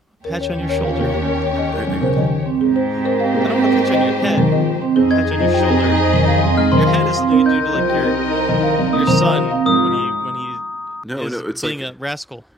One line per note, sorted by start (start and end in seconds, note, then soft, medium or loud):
0.25 2.44 D#2 medium
0.25 0.47 C#4 soft
0.25 2.42 G4 medium
0.25 0.44 A#4 medium
0.25 2.42 C#5 medium
0.41 0.59 C#5 medium
0.57 0.79 C#4 medium
0.69 0.88 A#4 medium
0.69 0.88 C#5 medium
0.84 1.03 F4 medium
0.84 1.03 F5 soft
0.89 1.11 C#4 medium
0.99 1.18 A#3 medium
0.99 1.18 A#4 medium
1.14 1.33 G4 medium
1.20 1.42 C#4 medium
1.28 1.47 A#4 medium
1.43 1.62 C#5 medium
1.51 1.73 C#4 medium
1.58 1.77 D#5 medium
1.73 1.92 A#4 medium
1.83 2.05 C#4 medium
1.87 2.06 G3 medium
2.01 2.21 C#3 medium
2.01 2.21 A#4 medium
2.01 2.21 C5 medium
2.14 2.36 D#3 medium
2.14 2.36 C#4 soft
2.14 2.35 G4 medium
2.14 2.36 D#5 medium
2.46 2.65 C4 medium
2.60 4.80 G#2 medium
2.60 2.82 C4 soft
2.60 4.77 G4 medium
2.60 2.80 G#4 medium
2.60 4.77 C5 medium
2.76 2.95 C5 medium
2.92 3.14 C4 medium
3.05 3.24 A#4 medium
3.05 3.24 C5 medium
3.19 3.38 G4 medium
3.19 3.39 F5 medium
3.24 3.46 C4 medium
3.34 3.53 A#3 medium
3.34 3.53 G#4 medium
3.50 3.68 G4 medium
3.56 3.77 C4 medium
3.64 3.83 G#4 medium
3.64 3.83 A#4 medium
3.79 3.98 C5 medium
3.87 4.09 C4 medium
3.93 4.12 D#5 medium
4.08 4.27 G#4 medium
4.18 4.40 C4 medium
4.22 4.41 G#3 medium
4.37 4.56 D#3 medium
4.37 4.56 A#4 medium
4.49 4.71 F3 medium
4.49 4.72 C4 soft
4.49 4.71 G#4 medium
4.49 4.71 D#5 medium
4.82 5.00 C4 medium
4.95 7.15 F2 medium
4.95 5.15 C4 medium
4.95 5.18 D#4 soft
4.95 7.12 G#4 medium
4.95 5.15 G#4 medium
4.95 7.12 D#5 medium
5.11 5.30 D#4 medium
5.11 5.30 D#5 medium
5.11 5.30 G#6 medium
5.25 5.49 D#4 medium
5.25 5.44 G#4 medium
5.40 5.59 F3 medium
5.40 5.59 C5 medium
5.40 5.59 D#5 medium
5.54 5.74 G4 medium
5.54 5.73 G5 medium
5.58 5.80 D#4 medium
5.69 5.89 C4 medium
5.69 5.88 G#4 medium
5.84 6.03 G4 medium
5.90 6.12 D#4 medium
5.98 6.18 G#4 medium
5.98 6.18 C5 medium
6.14 6.33 D#3 medium
6.14 6.33 D#5 medium
6.22 6.44 D#4 medium
6.28 6.47 G#4 medium
6.28 6.47 F5 medium
6.43 6.62 G3 medium
6.43 6.62 C4 medium
6.43 6.62 G#4 medium
6.54 6.76 D#4 medium
6.54 6.77 D#5 medium
6.54 6.77 F6 medium
6.58 6.77 G#3 medium
6.72 6.91 D#3 medium
6.72 6.91 C5 medium
6.72 6.91 C6 medium
6.85 7.06 F3 medium
6.85 7.07 D#4 soft
6.85 7.06 G#4 medium
6.85 7.06 F5 medium
7.01 7.21 G4 medium
7.16 7.36 C4 medium
7.16 7.35 F5 medium
7.31 9.50 C2 medium
7.31 7.50 C4 medium
7.31 7.53 D#4 soft
7.31 7.50 A#4 medium
7.31 9.48 A#4 medium
7.31 9.48 D#5 medium
7.46 7.65 D#4 medium
7.46 7.65 D#5 medium
7.46 7.65 G6 medium
7.60 7.85 D#4 medium
7.60 7.80 A#4 medium
7.75 7.94 F3 medium
7.75 7.94 C5 medium
7.75 7.94 D#5 medium
7.89 8.15 D#4 medium
7.89 8.09 G4 medium
7.89 8.09 G5 medium
8.04 8.24 C4 medium
8.04 8.24 A#4 medium
8.19 8.38 G4 medium
8.25 8.47 D#4 medium
8.34 8.53 A#4 medium
8.34 8.53 C5 medium
8.48 8.68 D#3 medium
8.48 8.68 D#5 medium
8.57 8.79 D#4 medium
8.63 8.83 A#4 medium
8.63 8.82 F5 medium
8.77 8.97 G3 medium
8.77 8.97 C4 medium
8.77 8.97 A#4 medium
8.88 9.10 D#4 medium
8.93 9.12 A#3 medium
8.93 9.12 D#5 medium
8.93 9.12 D#6 medium
9.07 9.27 D#3 medium
9.07 9.27 C5 medium
9.07 9.27 A#5 medium
9.20 9.41 F3 medium
9.20 9.42 D#4 soft
9.20 9.41 A#4 medium
9.20 9.41 F5 medium
9.36 9.56 G4 medium
9.51 9.71 C4 medium
9.51 9.71 F5 medium
9.66 9.94 G#2 medium
9.66 9.94 F3 medium
9.66 9.93 F4 medium
9.66 9.93 A#4 medium
9.66 9.94 D#6 medium